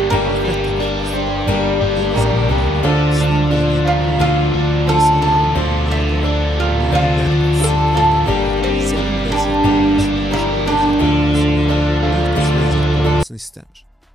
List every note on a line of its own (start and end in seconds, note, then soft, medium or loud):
0.00 0.10 G3 medium
0.00 0.11 G3 soft
0.00 0.10 A#3 medium
0.00 0.11 A#3 soft
0.00 0.10 D4 medium
0.00 0.12 D4 medium
0.00 0.79 D4 medium
0.00 0.11 G4 medium
0.00 1.13 A#4 medium
0.10 1.44 G1 medium
0.10 0.79 G2 medium
0.10 0.79 D3 medium
0.10 2.81 G3 medium
0.10 0.79 G3 medium
0.10 2.81 A#3 medium
0.10 0.79 A#3 medium
0.10 0.64 D4 medium
0.10 2.81 D4 medium
0.10 0.81 D4 medium
0.10 0.65 G4 medium
0.10 0.80 G4 medium
0.10 1.09 A#4 medium
0.44 1.47 G3 medium
0.79 1.47 G3 medium
0.79 1.47 A#3 medium
0.79 1.06 D4 medium
0.79 1.48 D4 medium
0.79 1.06 G4 medium
0.79 1.48 G4 medium
0.79 1.06 A#4 medium
1.13 1.40 D4 medium
1.13 2.48 G4 medium
1.13 1.40 G4 medium
1.13 1.40 C5 medium
1.47 1.78 G1 medium
1.47 2.16 G2 medium
1.47 2.16 D3 medium
1.47 2.14 G3 medium
1.47 2.15 A#3 medium
1.47 2.00 D4 medium
1.47 2.17 D4 medium
1.47 2.00 G4 medium
1.47 2.16 G4 loud
1.47 2.01 A#4 medium
1.81 2.13 G1 medium
1.81 3.50 D4 medium
2.14 2.31 A1 medium
2.14 2.50 G3 medium
2.14 2.50 A#3 medium
2.14 2.68 D4 medium
2.14 2.48 D4 medium
2.14 2.68 G4 medium
2.14 2.48 G4 medium
2.14 2.83 A#4 medium
2.14 2.69 A#4 medium
2.33 2.48 A#1 medium
2.49 2.65 C2 medium
2.49 2.83 G3 soft
2.49 2.83 A#3 medium
2.49 2.82 D4 medium
2.49 2.83 G4 medium
2.67 2.82 D2 medium
2.83 4.16 D2 medium
2.83 4.19 D3 medium
2.83 5.53 F3 medium
2.83 3.50 F3 medium
2.83 5.53 A3 medium
2.83 3.36 D4 loud
2.83 5.53 D4 medium
2.83 3.51 D4 medium
2.83 5.53 F4 medium
2.83 3.51 F4 medium
2.83 3.37 F4 loud
2.83 3.37 A4 loud
2.83 3.52 A4 medium
3.17 4.18 D3 medium
3.17 3.83 D4 medium
3.50 4.19 F3 medium
3.50 3.77 D4 medium
3.50 4.20 D4 medium
3.50 3.78 F4 medium
3.50 4.19 F4 medium
3.50 3.78 A4 medium
3.50 4.20 A4 medium
3.85 4.12 D4 medium
3.85 5.20 F4 medium
3.85 4.12 F4 medium
3.85 4.20 F4 medium
3.85 4.12 C5 medium
4.19 4.50 D2 medium
4.19 4.87 D3 medium
4.19 4.86 F3 medium
4.19 4.72 D4 medium
4.19 4.88 D4 medium
4.19 4.72 F4 medium
4.19 4.87 F4 medium
4.19 4.84 F4 medium
4.19 4.73 A4 medium
4.19 4.88 A4 medium
4.54 5.52 D2 medium
4.54 6.24 D4 medium
4.86 5.21 F3 medium
4.86 5.40 D4 medium
4.86 5.22 D4 medium
4.86 5.40 F4 medium
4.86 5.22 F4 medium
4.86 5.21 A4 loud
4.86 5.21 A4 medium
4.86 5.40 C5 medium
5.22 5.55 D4 soft
5.22 5.56 F4 medium
5.22 5.56 A4 medium
5.22 5.54 A4 medium
5.54 6.88 D2 loud
5.54 6.24 D3 medium
5.54 6.22 F3 medium
5.54 8.26 F3 medium
5.54 8.26 A3 medium
5.54 6.08 D4 medium
5.54 6.24 D4 medium
5.54 8.26 D4 medium
5.54 6.08 F4 medium
5.54 8.26 A4 medium
5.54 6.25 A4 medium
5.54 6.08 C5 loud
5.89 6.91 D3 medium
5.89 6.60 E4 medium
6.22 6.91 F3 medium
6.22 6.50 D4 medium
6.22 6.92 D4 medium
6.22 6.50 F4 medium
6.22 6.50 A4 medium
6.22 6.92 A4 medium
6.56 6.83 D4 medium
6.56 6.84 F4 medium
6.56 7.93 F4 medium
6.56 6.91 F4 medium
6.56 6.84 G4 medium
6.90 7.23 D2 medium
6.90 7.60 D3 medium
6.90 7.58 F3 medium
6.90 7.44 D4 medium
6.90 7.59 D4 medium
6.90 7.44 F4 medium
6.90 7.60 F4 medium
6.90 7.60 A4 medium
6.90 7.45 C5 medium
6.95 7.63 F4 medium
7.25 8.24 D2 medium
7.25 8.96 D4 medium
7.58 7.94 F3 medium
7.58 8.12 D4 medium
7.58 7.94 D4 medium
7.58 8.12 F4 medium
7.58 7.93 F4 medium
7.58 8.13 G4 medium
7.58 7.92 A4 medium
7.64 7.94 A4 loud
7.93 8.27 D4 soft
7.93 8.28 F4 medium
7.93 8.27 A4 medium
7.97 8.27 A4 medium
8.26 9.60 G1 medium
8.26 8.95 G2 medium
8.26 8.96 D3 medium
8.26 8.94 G3 medium
8.26 10.98 G3 medium
8.26 8.96 A#3 medium
8.26 10.99 A#3 medium
8.26 8.80 D4 medium
8.26 8.97 D4 medium
8.26 10.98 D4 medium
8.26 8.80 G4 medium
8.26 8.96 G4 medium
8.26 10.99 G4 medium
8.26 8.81 A#4 loud
8.63 9.63 G3 medium
8.63 9.33 C4 medium
8.94 9.63 G3 medium
8.94 9.64 A#3 medium
8.94 9.22 D4 medium
8.94 9.64 D4 medium
8.94 9.22 G4 medium
8.94 9.64 G4 medium
8.94 9.22 A#4 medium
9.29 9.56 D4 medium
9.29 9.95 D4 medium
9.29 9.56 G4 medium
9.29 10.65 G4 medium
9.29 9.57 A#4 medium
9.64 9.95 G1 medium
9.64 10.32 G2 medium
9.64 10.32 D3 medium
9.64 10.30 G3 medium
9.64 10.31 A#3 medium
9.64 10.17 D4 medium
9.64 10.32 D4 medium
9.64 10.17 G4 medium
9.64 10.32 G4 medium
9.64 10.18 A#4 medium
9.98 10.97 G1 medium
9.98 11.01 D4 medium
10.31 10.66 G3 medium
10.31 10.66 A#3 medium
10.31 10.85 D4 medium
10.31 10.66 D4 medium
10.31 10.42 E4 medium
10.31 10.85 G4 medium
10.31 10.65 G4 medium
10.31 11.01 A#4 medium
10.66 10.99 G3 soft
10.66 11.00 A#3 medium
10.66 10.99 D4 medium
10.66 13.02 D4 medium
10.66 11.00 G4 medium
10.99 12.33 D2 loud
10.99 11.68 D3 medium
10.99 11.67 F3 medium
10.99 13.23 F3 medium
10.99 13.23 A3 medium
10.99 11.53 D4 medium
10.99 11.68 D4 medium
10.99 13.23 D4 medium
10.99 11.53 F4 medium
10.99 11.69 F4 medium
10.99 11.53 A4 loud
10.99 11.69 A4 medium
11.03 13.23 F4 medium
11.36 12.37 D3 medium
11.67 12.35 F3 medium
11.67 11.95 D4 medium
11.67 12.35 D4 medium
11.67 11.95 F4 medium
11.67 12.35 F4 medium
11.67 11.95 A4 loud
11.67 12.36 A4 medium
12.02 12.29 D4 medium
12.02 12.29 F4 medium
12.02 13.23 F4 medium
12.02 12.29 A4 medium
12.35 12.68 D2 medium
12.35 13.04 D3 medium
12.35 13.03 F3 medium
12.35 12.89 D4 medium
12.35 13.04 D4 medium
12.35 12.90 F4 medium
12.35 13.05 F4 medium
12.35 12.90 A4 medium
12.35 13.05 A4 medium
12.71 13.23 D2 medium
12.71 13.23 D4 medium
13.04 13.23 F3 medium
13.04 13.23 D4 medium
13.04 13.23 F4 medium
13.04 13.23 A4 medium